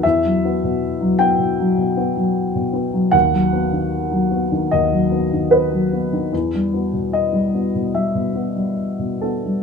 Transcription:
<<
  \new Staff \with { instrumentName = "Upright piano" } { \time 4/4 \key e \minor \tempo 4 = 75 e''4. g''2~ g''8 | fis''2 dis''4 b'4 | r4 dis''4 e''4. a'8 | }
  \new Staff \with { instrumentName = "Upright piano" } { \clef bass \time 4/4 \key e \minor e,16 fis16 <b fis'>16 b,8 fis16 <b fis'>16 b,16 fis16 b,16 <b fis'>16 fis8 b,16 <b fis'>16 fis16 | dis,16 fis16 <b fis'>16 dis8 fis16 <b fis'>16 dis16 dis,16 fis16 <b fis'>16 dis8 fis16 <b fis'>16 dis16 | e,16 g16 <b fis'>16 b,8 g16 <b fis'>16 b,16 g16 b,16 <b fis'>16 g8 b,16 <b fis'>16 g16 | }
>>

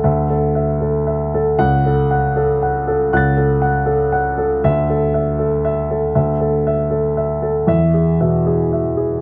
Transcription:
<<
  \new Staff \with { instrumentName = "Grand piano" } { \time 3/4 \key d \lydian \tempo 4 = 118 << { r2. | fis''4 r2 | <fis''' a'''>2. | e''4 r2 |
r2. | e''4 r2 | } \\ { <a' e''>8 a'8 e''8 a'8 e''8 a'8 | r8 a'8 fis''8 a'8 fis''8 a'8 | fis''8 a'8 fis''8 a'8 fis''8 a'8 | r8 a'8 e''8 a'8 e''8 a'8 |
e''8 a'8 e''8 a'8 e''8 a'8 | r8 gis'8 e''8 gis'8 e''8 gis'8 | } >> }
  \new Staff \with { instrumentName = "Grand piano" } { \clef bass \time 3/4 \key d \lydian d,2. | cis,2. | cis,2. | d,2. |
d,2. | e,4 b,8 r4. | }
>>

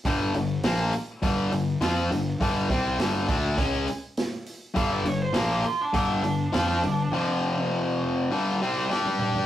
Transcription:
<<
  \new Staff \with { instrumentName = "Lead electric guitar" } { \time 4/4 \key g \minor \tempo 4 = 102 r1 | r1 | f''16 d''16 cis''16 c''16 bes'16 g'16 f'16 d'16 d'2~ | d'4 r2. | }
  \new Staff \with { instrumentName = "Distorted electric guitar" } { \clef bass \time 4/4 \key g \minor <g, d g>8 <g, d>8 <bes, f bes>8 r8 <g, d g>8 <g, d>8 <f c' f'>8 <g, d>8 | <g, d g>8 <c g c'>8 <g, d g>8 <d a d'>8 <cis aes cis'>8 r4. | <g, d g>8 <g, d>8 <bes, f bes>8 r8 <g, d g>8 <g, d>8 <f c' f'>8 <g, d>8 | <f, c f>2 <g, d g>8 <c g c'>8 <g d' g'>4 | }
  \new Staff \with { instrumentName = "Picked electric bass" } { \clef bass \time 4/4 \key g \minor g,,8 g,,8 bes,,8 r8 g,,8 g,,8 f,8 g,,8 | g,,8 c,8 g,,8 d,8 cis,8 r4. | g,,8 g,,8 bes,,8 r8 g,,8 g,,8 f,8 g,,8 | r1 | }
  \new DrumStaff \with { instrumentName = "Drums" } \drummode { \time 4/4 <hho bd>8 hho8 <hho sn>8 hho8 <hho bd>8 hho8 <hho sn>8 hho8 | <hho bd>8 <hho bd>8 <hho sn>8 <hho bd>8 <hho bd>8 hho8 <hho sn>8 hho8 | <hho bd>8 hho8 <hho sn>8 hho8 <hho bd>8 hho8 <hho sn>8 hho8 | r4 r4 r4 sn16 tommh16 toml16 tomfh16 | }
>>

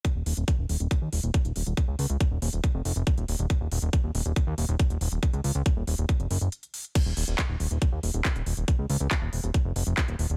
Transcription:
<<
  \new Staff \with { instrumentName = "Analog synth bass" } { \clef bass \time 4/4 \key ees \minor \tempo 4 = 139 r16 ees,,16 ees,,16 ees,,16 r16 ees,,16 ees,,16 ees,,16 r16 ees,16 ees,,16 ees,,16 r16 ees,,16 ees,,16 ees,,16 | r16 des,16 des,16 des,16 r16 ees,,16 ees,,16 ees,,16 r16 f,,16 f,,16 f,,16 r16 ees,,16 ees,,16 ees,,16 | r16 ees,,16 ees,,16 ees,,16 r16 ees,,16 ees,,16 ees,,16 r16 ees,16 ees,,16 ees,,16 r16 ees,,16 ees,,16 ees,,16 | r16 des,16 des,16 des,16 r16 ees,,16 ees,,16 ees,,16 r16 f,,16 ges,,16 ges,,16 r4 |
r16 ees,,16 ees,,16 ees,,16 r16 ees,,16 ees,,16 ees,,16 r16 ees,16 ees,,16 ees,,16 r16 ees,,16 ees,,16 ees,,16 | r16 des,16 des,16 des,16 r16 ees,,16 ees,,16 ees,,16 r16 f,,16 f,,16 f,,16 r16 ees,,16 ees,,16 ees,,16 | }
  \new DrumStaff \with { instrumentName = "Drums" } \drummode { \time 4/4 <hh bd>8 hho16 hh16 <hh bd>8 hho16 hh16 <hh bd>8 hho16 hh16 <hh bd>16 hh16 hho16 hh16 | <hh bd>8 hho16 hh16 <hh bd>8 hho16 hh16 <hh bd>8 hho16 hh16 <hh bd>16 hh16 hho16 hh16 | <hh bd>8 hho16 hh16 <hh bd>8 hho16 hh16 <hh bd>8 hho16 hh16 <hh bd>16 hh16 hho16 hh16 | <hh bd>16 hh16 hho16 hh16 <hh bd>8 hho16 hh16 <hh bd>16 hh16 hho16 hh16 hh16 hh16 hho16 hh16 |
<cymc hh bd>8 hho16 hh16 <hc hh bd>8 hho16 hh16 <hh bd>8 hho16 hh16 <hc hh bd>16 hh16 hho16 hh16 | <hh bd>8 hho16 hh16 <hc hh bd>8 hho16 hh16 <hh bd>8 hho16 hh16 <hc hh bd>16 hh16 hho16 hh16 | }
>>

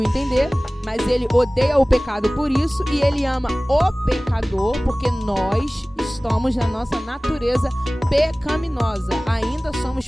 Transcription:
<<
  \new Staff \with { instrumentName = "Synth bell" } { \time 4/4 \key gis \minor \tempo 4 = 96 b''8 r16 cis'''16 r8 b''16 r16 ais''16 r16 b''16 r16 cis'''16 r16 dis'''16 r16 | cis'''8 r16 b''16 r8 cis'''16 r16 dis'''8. r8 b''16 r16 cis'''16 | b''8 r16 cis'''16 r8 b''16 r16 ais''16 r16 b''16 r16 cis'''16 r16 dis'''16 r16 | cis'''8 r16 b''16 r8 cis'''16 r16 dis'''16 r16 ais''16 r16 b''16 r16 b''16 r16 | }
  \new Staff \with { instrumentName = "Synth stab" } { \time 4/4 \key gis \minor r8 <b dis' gis' b'>8 r8 <b dis' gis' ais'>8 r8 <b dis' gis' ais'>8 r8 <b dis' gis' b'>8 | r8 <b dis' fis' b'>8 r8 <b dis' fis' b'>8 r8 <b dis' fis' b'>8 r8 <b dis' fis' ais'>8 | r8 <b dis' gis' b'>8 r8 <b dis' gis' b'>8 r8 <b dis' gis' b'>8 r8 <b dis' gis' cis''>8 | r8 <b dis' fis' b'>8 r8 <b dis' fis' gis'>8 r8 <b dis' fis' b'>8 r8 <b dis' fis' b'>8 | }
  \new Staff \with { instrumentName = "Sub bass" } { \clef bass \time 4/4 \key gis \minor gis,,8. fis,,8. gis,,8 gis,,8. gis,,16 r8 fis,,8 | b,,8. ais,,8. b,,8 ais,,8. ais,,8. b,,8 | gis,,8. fis,,8. gis,,8 gis,,8. gis,,16 r8 fis,,8 | b,,8. ais,,8. b,,8 ais,,8. ais,,8. b,,8 | }
  \new DrumStaff \with { instrumentName = "Drums" } \drummode { \time 4/4 <cymc hh bd>16 hh16 hh16 bd16 hh16 hh16 <hh ss sn>8 <hh bd>8 <hh bd>8 <hh ss sn>8 hh8 | <hh bd>16 hh16 hh16 bd16 hh16 hh16 hh8 <hh bd>8 <hh ss sn>16 bd16 <hh ss sn>8 hh8 | <hh bd>16 hh16 hh16 bd16 hh16 hh16 <hh ss sn>8 <hh bd>8 <hh bd>8 <hh ss sn>8 hh8 | <hh bd>16 hh16 hh16 bd16 <hh ss sn>16 hh16 hh8 <hh bd>16 hh16 <hh ss sn>16 bd16 <hh ss sn>16 hh16 hh8 | }
>>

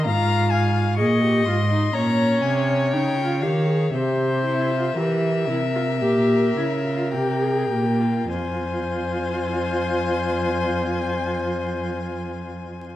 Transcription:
<<
  \new Staff \with { instrumentName = "Violin" } { \time 4/4 \key f \minor \tempo 4 = 55 bes''8 aes''8 des'''8 c'''8 bes''8 aes''8 g''8 f''8 | e''2. g''4 | aes''1 | }
  \new Staff \with { instrumentName = "Violin" } { \time 4/4 \key f \minor f''8 f''8 ees''4 des''2 | c''4 bes'2. | c''1 | }
  \new Staff \with { instrumentName = "Viola" } { \time 4/4 \key f \minor f'4 aes'16 g'16 f'16 ees'16 des'4 ees'16 f'16 g'16 aes'16 | g'8 e'16 f'16 g'8 e'16 f'16 g'8 e'16 f'16 g'16 aes'16 g'16 f'16 | f'1 | }
  \new Staff \with { instrumentName = "Cello" } { \clef bass \time 4/4 \key f \minor aes,4 bes,8 aes,8 bes,8 c8 des8 ees8 | c4 e8 c8 bes,8 des8 c8 bes,8 | f,1 | }
>>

